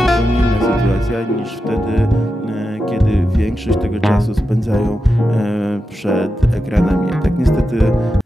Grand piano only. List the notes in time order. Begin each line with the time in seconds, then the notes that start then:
0.60 G#3 B3 D4 F4 A#4
1.28 C#3 F#3 C4 F4 G#4
1.64 D#3 G#3 C#4 F#4 A#4
2.10 D#3 G#3 C#4 F#4 A#4
2.79 C3 F#3 F4 A#4 C#5
3.68 F#3 C4 F4 A#4 C#5
4.71 C#3 F#3 C4 F4 G#4
5.18 D#3 G#3 C#4 F#4 A#4
6.08 F3 A#3 D#4 G#4 C5
6.77 D#3 G#3 C#4 F#4 A#4
7.46 F3 A#3 D#4 G#4 C5
7.80 F3 A#3 D#4 G#4 C5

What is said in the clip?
zupełnie inna sytuacja niż wtedy, e, kiedy większość tego czasu spędzają przed ekranami. A tak niestety